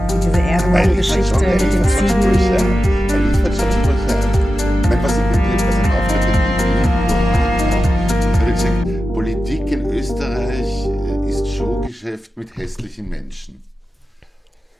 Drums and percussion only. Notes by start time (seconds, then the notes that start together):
0.09 shaker
0.22 shaker
0.34 kick, shaker
0.59 shaker
0.84 kick, shaker
1.09 shaker
1.34 kick, shaker
1.59 shaker
1.72 shaker
1.84 kick, shaker
2.09 shaker
2.22 shaker
2.34 kick, shaker
2.59 shaker
2.84 kick, shaker
3.09 shaker
3.34 kick, shaker
3.59 shaker
3.71 shaker
3.84 kick, shaker
4.09 shaker
4.21 shaker
4.34 kick, shaker
4.59 shaker
4.84 kick, shaker
5.09 shaker
5.34 kick, shaker
5.59 shaker
5.71 shaker
5.84 kick, shaker
6.09 shaker
6.22 shaker
6.34 kick, shaker
6.59 shaker
6.84 kick, shaker
7.09 shaker
7.34 kick, shaker
7.59 shaker
7.71 shaker
7.84 kick, shaker
8.09 shaker
8.22 shaker
8.34 kick, shaker
8.59 shaker
8.84 shaker
9.09 shaker
9.34 shaker
9.59 shaker
9.72 shaker
9.84 shaker
10.09 shaker
10.34 shaker
10.59 shaker
10.84 shaker
11.09 shaker
11.34 shaker
11.59 shaker
11.72 shaker
11.85 shaker